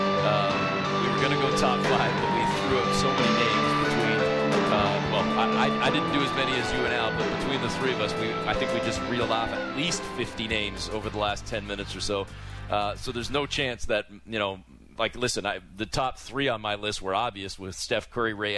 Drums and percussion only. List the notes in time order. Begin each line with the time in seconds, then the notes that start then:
0.18 ride
0.51 kick, ride
0.84 ride
1.02 snare
1.18 ride, tambourine
1.51 ride
1.84 snare, ride
2.18 kick, ride
2.51 ride, tambourine
2.84 ride
3.18 kick, crash
3.51 ride
3.85 ride
4.18 ride
4.52 snare, ride
4.86 ride
5.19 ride
5.52 ride
5.86 kick, ride
6.19 ride
6.53 ride
6.87 ride
7.20 snare, ride
7.53 ride
7.86 ride
8.20 ride
8.53 kick, tambourine, crash
8.88 ride, tambourine
9.20 ride, tambourine
9.55 ride, tambourine
9.71 tambourine
9.88 snare, ride, tambourine
10.22 ride, tambourine
10.55 ride, tambourine
10.88 ride, tambourine
11.06 tambourine
11.21 kick, ride
11.56 ride, tambourine
11.73 tambourine
11.89 ride, tambourine
12.06 tambourine
12.23 ride, tambourine
12.40 tambourine
12.55 snare, ride, tambourine
12.73 tambourine
12.89 ride, tambourine
13.06 tambourine
13.22 ride, tambourine
13.40 kick
13.56 ride, tambourine
13.72 tambourine